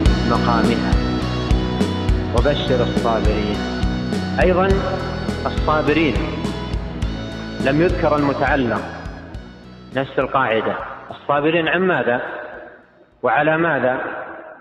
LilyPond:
<<
  \new Staff \with { instrumentName = "Lead electric guitar" } { \time 4/4 \key b \mixolydian \tempo 4 = 103 fis''4. e''8 cis''8 b'4 r8 | fis''4. e''8 fis''8 fis''4 r8 | fis''4. e''8 cis''8 b'4 r8 | fis''4. e''8 e''8 fis''8 gis''8. r16 |
fis''8 e''8 dis''4 cis''4 b'8. r16 | fis''4. e''16 dis''16 dis''4. r8 | }
  \new Staff \with { instrumentName = "Clean electric guitar" } { \time 4/4 \key b \mixolydian <b, dis a b fis'>8 <a b fis'>8 <dis a b fis'>8 <a b fis'>8 <b, dis a b fis'>8 <a b fis'>8 <dis a b fis'>8 <a b fis'>8 | <b, dis a b fis'>8 <a b fis'>8 <dis a b fis'>8 <a b fis'>8 <b, dis a b fis'>8 <a b fis'>8 <dis a b fis'>8 <a b fis'>8 | <e, b, gis b gis'>8 <gis b gis'>8 <gis b gis'>8 <gis b gis'>8 <e, b, gis b gis'>8 <gis b gis'>8 <gis b gis'>8 <dis gis b gis'>8 | <a, e cis' e'>8 <cis' e'>8 <e cis' e'>8 <cis' e'>8 <a, e cis' e'>8 <cis' e'>8 <e cis' e'>8 <gis cis' e'>8 |
<b, dis a b fis'>8 <a b fis'>8 <dis a b fis'>8 <a b fis'>8 <b, dis a b fis'>8 <a b fis'>8 <dis a b fis'>8 <a b fis'>8 | <b, dis a b fis'>8 <a b fis'>8 <dis a b fis'>8 <a b fis'>8 <b, dis a b fis'>8 <a b fis'>8 <dis a b fis'>8 <a b fis'>8 | }
  \new Staff \with { instrumentName = "Overdriven electric guitar" } { \time 4/4 \key b \mixolydian <b, dis a b fis'>4 <dis a b fis'>4 <b, dis a b fis'>8 <a b fis'>8 <dis a b fis'>4 | <b, dis a b fis'>4 <dis a b fis'>4 <b, dis a b fis'>8 <a b fis'>8 <dis a b fis'>4 | <e, b, e gis b e'>4 <e gis b e'>4 <e, b, e gis b e'>8 <e gis b e'>8 <e gis b e'>4 | <a, e a cis' e'>4 <e a cis' e'>4 <a, e a cis' e'>8 <a cis' e'>8 <e a cis' e'>4 |
<b, dis a b fis'>4 <dis a b fis'>4 <b, dis a b fis'>8 <a b fis'>8 <dis a b fis'>4 | <b, dis a b fis'>4 <dis a b fis'>4 <b, dis a b fis'>8 <a b fis'>8 <dis a b fis'>4 | }
  \new Staff \with { instrumentName = "Distorted electric guitar" } { \clef bass \time 4/4 \key b \mixolydian <b, fis b>4. <b, fis b>2~ <b, fis b>8 | <b, fis b>4. <b, fis b>2~ <b, fis b>8 | <e, b, e>4. <e, b, e>2~ <e, b, e>8 | <a, e a>4. <a, e a>2~ <a, e a>8 |
<b, fis b>4. <b, fis b>2~ <b, fis b>8 | <b, fis b>4. <b, fis b>2~ <b, fis b>8 | }
  \new Staff \with { instrumentName = "Fingered electric bass" } { \clef bass \time 4/4 \key b \mixolydian b,,8 b,,8 b,,8 b,,8 b,,8 b,,8 fis,4 | b,,8 b,,8 b,,8 b,,8 b,,8 b,,8 fis,4 | e,,8 e,,8 e,,8 e,,8 e,,8 e,,8 b,,4 | a,,8 a,,8 a,,8 a,,8 a,,8 a,,8 e,4 |
b,,8 b,,8 b,,8 b,,8 b,,8 b,,8 fis,4 | b,,8 b,,8 b,,8 b,,8 b,,8 b,,8 fis,4 | }
  \new DrumStaff \with { instrumentName = "Drums" } \drummode { \time 4/4 <cymc bd>8 cymc8 <cymc sn>8 <cymc bd>8 cymc8 <cymc bd>8 <cymc sn>8 <cymc bd>8 | <cymc bd>8 cymc8 <cymc sn>8 <cymc bd>8 cymc8 <cymc bd>8 <cymc sn>8 <cymc bd>8 | <cymc bd>8 cymc8 <cymc sn>8 <cymc bd>8 cymc8 <cymc bd>8 <cymc sn>8 <cymc bd>8 | <cymc bd>8 cymc8 <cymc sn>8 <cymc bd>8 cymc8 <cymc bd>8 <cymc sn>8 <cymc bd>8 |
<cymc bd>8 cymc8 <cymc sn>8 <cymc bd>8 cymc8 <cymc bd>8 <cymc sn>8 <cymc bd>8 | <cymc bd>8 cymc8 <cymc sn>8 <cymc bd>8 cymc8 <cymc bd>8 sn16 sn16 sn16 sn16 | }
>>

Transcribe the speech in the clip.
مقامها. وبشر الصابرين. أيضا الصابرين لم يذكر المتعلق. نفس القاعدة. الصابرين عن ماذا؟ وعلى ماذا؟